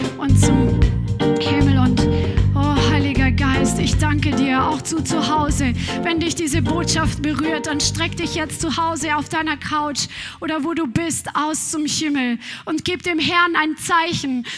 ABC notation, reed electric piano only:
X:1
M:4/4
L:1/16
Q:"Swing 16ths" 1/4=77
K:Gm
V:1 name="Reed electric piano"
z2 [DGB] z3 [DGB] [DGB] z [GB] [DGB] z3 [DGB] z | z2 [CFA] z3 [CFA] [CFA] z [FA] [CFA] z3 [CFA] z | z2 [DGB] z3 [DGB] [DGB] z [GB] [DGB] z3 [DGB] z | z2 [CFA] z3 [CFA] [CFA] z [FA] [CFA] z3 [CFA] z |]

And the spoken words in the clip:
und zum Himmel und Oh, Heiliger Geist, ich danke dir auch zu zu Hause. Wenn dich diese Botschaft berührt, dann streck dich jetzt zu Hause auf deiner Couch oder wo du bist aus zum Himmel und gib dem Herrn ein Zeichen.